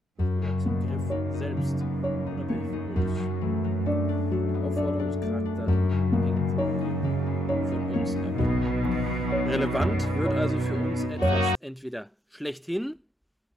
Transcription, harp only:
0.19 2.95 F#2 soft
0.42 0.87 C#3 soft
0.66 1.06 B2 soft
0.88 2.99 C#3 soft
1.11 1.56 A#3 soft
1.34 2.25 D#4 soft
1.57 2.03 A#3 soft
1.81 2.20 B3 soft
2.04 2.99 A#3 soft
2.26 2.72 D#4 soft
2.49 2.99 C#5 soft
2.73 3.00 D#4 soft
2.96 5.67 F#2 soft
3.19 3.63 F#3 soft
3.41 3.80 E3 soft
3.64 7.54 F#3 soft
3.86 4.30 A3 soft
4.09 4.98 D4 soft
4.31 4.76 A3 soft
4.54 4.93 B3 soft
4.77 5.71 A3 soft
4.99 5.44 D4 soft
5.22 5.71 D5 soft
5.45 5.71 D4 soft
5.68 8.43 F#2 soft
5.91 6.35 C#3 soft
6.13 6.51 B2 soft
6.36 8.43 C#3 soft
6.58 7.03 A#3 soft
6.81 7.70 D#4 soft
7.04 7.47 A#3 soft
7.26 7.65 B3 soft
7.49 8.43 A#3 soft
7.71 8.14 D#4 soft
7.94 10.73 C#5 soft
8.15 9.53 D#4 soft
8.38 11.26 B2 soft
8.61 9.06 F#3 soft
8.84 9.24 F3 soft
9.07 11.55 F#3 soft
9.30 9.76 B3 soft
9.54 10.48 D#4 soft
9.78 10.25 B3 soft
10.02 10.43 C#4 soft
10.26 11.26 B3 soft
10.50 10.97 D#4 soft
10.74 11.55 C#5 soft
10.99 11.55 D#4 soft
11.22 11.55 F#2 soft
11.46 11.55 A#3 soft

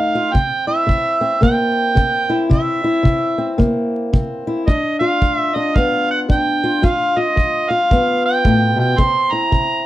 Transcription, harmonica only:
0.00 0.35 F5 medium
0.33 0.67 G5 medium
0.68 1.39 E5 loud
1.43 2.47 G5 medium
2.52 3.56 E5 medium
4.67 4.98 D#5 medium
4.99 5.36 F5 medium
5.36 5.56 E5 medium
5.55 5.78 D#5 medium
5.76 6.09 F5 medium
6.11 6.20 F#5 medium
6.31 6.87 G5 medium
6.85 7.20 F5 medium
7.19 7.72 D#5 medium
7.70 8.24 F5 medium
8.26 8.75 G5 medium
8.79 9.01 G5 medium
9.00 9.34 C6 loud
9.32 9.86 A#5 loud

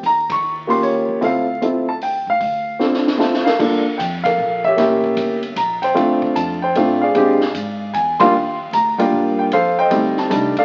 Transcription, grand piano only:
0.06 0.29 A#5 loud
0.32 0.68 C#6 medium
0.67 1.19 A#3 medium
0.67 1.19 C#4 medium
0.67 1.19 F4 medium
0.67 1.19 G4 medium
0.67 0.83 C6 medium
0.83 1.20 C#5 medium
1.21 1.45 C4 medium
1.21 1.45 E4 medium
1.21 1.46 F4 medium
1.21 1.46 A4 medium
1.21 1.60 F5 medium
1.62 1.85 C4 medium
1.62 1.86 E4 medium
1.62 1.86 F4 medium
1.62 1.86 A4 medium
1.89 1.94 A5 medium
2.03 2.29 G5 medium
2.30 3.17 F5 loud
2.79 3.16 C4 medium
2.79 3.18 D4 medium
2.79 3.18 F4 medium
2.79 3.18 A4 medium
3.18 3.42 C4 medium
3.18 3.43 E4 medium
3.18 3.43 F4 soft
3.18 3.43 A4 medium
3.18 3.44 A5 medium
3.45 3.58 A4 medium
3.45 3.96 A#4 medium
3.45 3.82 F5 medium
3.59 3.83 A#3 medium
3.59 3.83 D4 medium
3.59 3.83 F4 medium
3.59 3.83 A4 medium
3.98 4.04 G5 medium
4.24 4.75 A4 medium
4.24 4.75 A#4 medium
4.24 4.61 F5 medium
4.65 4.77 G4 medium
4.65 5.54 C#5 medium
4.65 5.53 E5 loud
4.77 5.38 A#3 medium
4.77 5.38 C#4 medium
4.77 5.39 E4 medium
4.77 5.39 G4 medium
5.57 5.81 A#5 medium
5.82 6.33 C5 medium
5.82 6.19 G5 medium
5.94 6.56 A3 medium
5.94 6.56 C4 medium
5.94 6.56 D4 medium
5.94 6.56 F4 medium
6.36 6.60 A5 medium
6.62 7.12 C5 medium
6.62 6.99 G5 medium
6.76 6.99 A3 medium
6.76 7.00 C4 medium
6.76 7.00 D4 medium
6.76 7.00 F4 medium
7.02 7.91 G#4 medium
7.02 7.91 D5 medium
7.02 7.97 F5 medium
7.15 7.39 G#3 medium
7.15 7.39 C4 medium
7.15 7.39 D4 medium
7.15 7.40 G4 medium
7.93 8.18 G#5 medium
8.19 8.32 G3 medium
8.19 8.32 A#3 medium
8.19 8.32 D4 medium
8.19 8.33 F4 medium
8.19 8.70 F5 medium
8.19 8.70 G5 medium
8.19 8.57 C6 loud
8.74 9.00 A#5 loud
8.98 9.49 G3 medium
8.98 9.49 A#3 medium
8.98 9.49 D4 medium
8.98 9.49 F4 medium
8.98 9.48 A#4 medium
8.98 9.48 D5 medium
8.98 9.36 G5 medium
9.39 9.44 G5 medium
9.53 10.15 A4 medium
9.53 9.78 C5 medium
9.53 9.77 F5 loud
9.79 10.28 C5 medium
9.79 10.28 D#5 medium
9.79 10.19 G5 loud
9.90 10.28 G3 medium
9.90 10.29 A3 medium
9.90 10.30 C4 medium
9.90 10.29 D#4 medium
10.19 10.29 A5 medium
10.30 10.54 G3 medium
10.30 10.54 A3 medium
10.30 10.54 D4 medium
10.30 10.54 D#4 medium
10.30 10.58 A5 medium
10.59 10.64 A4 medium
10.59 10.64 D5 medium
10.59 10.64 F5 medium

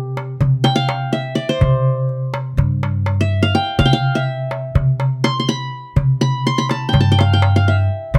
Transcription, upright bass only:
0.00 0.36 C3 medium
0.41 1.33 C3 medium
1.62 2.54 C3 medium
2.57 3.50 G2 medium
3.79 4.72 C3 medium
4.75 5.68 C3 medium
5.96 6.89 C3 medium
6.93 7.86 G2 loud
8.14 8.18 C3 medium

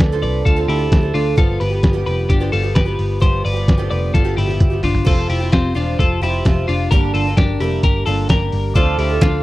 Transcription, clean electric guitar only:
0.00 0.20 B4 medium
0.00 0.20 D5 medium
0.22 0.45 B4 medium
0.22 0.46 D5 medium
0.45 0.69 F4 medium
0.45 0.68 A4 medium
0.68 1.12 E4 medium
0.68 1.12 G4 medium
1.14 1.38 D4 medium
1.14 1.37 F4 medium
1.38 1.61 F4 medium
1.38 1.61 A4 medium
1.60 2.04 G4 medium
1.60 2.04 B4 medium
2.06 2.28 G4 medium
2.06 2.30 B4 medium
2.29 2.53 D4 medium
2.29 2.52 G4 medium
2.52 2.76 F4 medium
2.52 2.76 A4 medium
2.75 3.20 G4 medium
2.75 3.19 B4 medium
3.22 3.45 G4 medium
3.22 3.44 C5 medium
3.45 3.89 B4 medium
3.45 3.89 D5 medium
3.90 4.14 B4 soft
3.90 4.14 D5 medium
4.14 4.38 F4 medium
4.14 4.37 A4 medium
4.37 4.81 E4 medium
4.37 4.81 G4 medium
4.84 5.07 D4 medium
4.84 5.06 F4 medium
5.07 5.29 F4 medium
5.07 5.30 A4 medium
5.30 5.53 E4 soft
5.30 5.52 G4 medium
5.52 5.76 C4 medium
5.52 5.74 F4 medium
5.75 5.99 D4 medium
5.75 5.99 F4 medium
5.99 6.22 F4 medium
5.99 6.22 A4 medium
6.23 6.66 E4 medium
6.23 6.66 G4 medium
6.68 6.92 D4 medium
6.68 6.91 F4 medium
6.91 7.14 G4 medium
6.91 7.13 A#4 medium
7.14 7.36 F4 medium
7.14 7.37 A4 medium
7.37 7.61 D4 medium
7.37 7.59 G4 medium
7.60 7.83 E4 soft
7.60 7.84 G4 medium
7.84 8.06 G4 medium
7.84 8.05 A#4 medium
8.06 8.30 F4 medium
8.06 8.29 A4 medium
8.30 8.73 G4 medium
8.30 8.73 A#4 medium
8.76 8.98 F4 medium
8.76 8.99 A4 medium
8.99 9.22 E4 medium
8.99 9.21 G4 medium
9.22 9.42 D4 medium
9.22 9.42 F4 medium

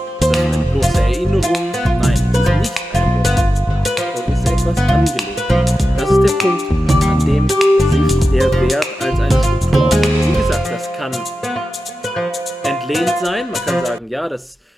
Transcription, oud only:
0.22 0.33 C5 medium
0.34 0.44 F3 medium
0.83 0.95 F4 medium
0.95 1.05 F3 medium
1.43 1.71 F4 medium
1.74 1.85 B3 medium
1.86 1.96 F4 medium
2.34 2.46 B4 medium
2.46 2.56 F3 medium
2.95 3.23 F4 medium
3.25 3.36 B3 medium
3.37 3.47 F4 medium
3.85 3.97 B4 medium
3.98 4.08 F3 medium
4.46 4.75 F4 medium
4.77 4.88 B3 medium
4.88 4.99 F4 medium
5.37 5.49 B4 medium
5.50 5.60 F3 medium
5.98 6.26 G4 medium
6.29 6.40 D4 medium
6.41 6.51 G4 medium
6.89 7.00 D5 medium
7.01 7.11 G3 medium
7.50 7.78 G4 medium
7.80 7.91 D4 medium
7.92 8.02 G4 medium
8.40 8.52 C5 medium
8.52 8.62 F3 medium
9.01 9.29 F4 medium
9.31 9.42 C4 medium
9.43 9.53 F4 medium
9.74 9.90 C4 medium
9.92 10.03 G#3 loud
10.04 10.20 G#4 medium
10.34 10.51 C4 medium
10.53 10.63 F4 medium
10.65 10.75 F3 medium
11.13 11.41 F4 medium
11.43 11.55 B3 medium
11.56 11.66 F4 medium
12.04 12.15 B4 medium
12.16 12.26 F3 medium
12.64 12.93 F4 medium
12.94 13.06 B3 medium
13.07 13.17 F4 medium
13.55 13.67 B4 medium
13.68 13.78 F3 medium

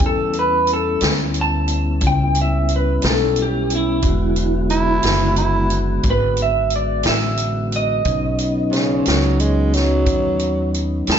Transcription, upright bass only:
0.00 0.99 E2 medium
1.02 2.00 D2 medium
2.01 3.00 C#2 medium
3.04 4.01 B1 medium
4.02 5.01 E1 medium
5.04 6.02 F#1 medium
6.04 7.02 G#1 medium
7.05 8.03 A1 medium
8.06 9.04 B1 medium
9.07 10.04 C#2 medium
10.06 11.04 D#2 medium
11.08 11.19 E2 medium

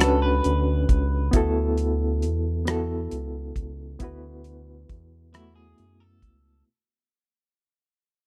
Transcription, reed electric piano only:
0.00 1.35 C#4 medium
0.00 1.35 D4 medium
0.00 0.02 F#4 medium
0.00 0.95 F#4 medium
0.00 1.35 A4 medium
0.00 0.96 B4 medium
1.31 2.26 B3 medium
1.31 2.27 E4 medium
1.31 2.28 F#4 medium
1.37 2.29 A4 medium
2.65 3.60 B3 medium
2.65 3.61 E4 medium
2.65 3.61 F#4 medium
2.70 3.62 A4 medium
3.99 4.93 B3 medium
3.99 4.94 E4 medium
3.99 4.95 F#4 medium
4.04 4.96 B4 medium
5.32 6.27 B3 medium
5.32 6.28 E4 medium
5.32 6.28 F#4 medium
5.37 6.29 A3 medium

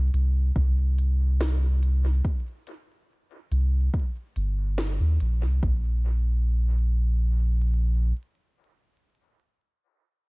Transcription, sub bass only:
0.13 0.51 C2 medium
0.56 2.21 C2 medium
3.51 3.89 C2 medium
4.36 5.00 G1 medium
5.01 5.18 D#2 loud
5.21 5.45 A#1 medium
5.43 5.61 C2 loud
5.63 8.12 A#1 loud

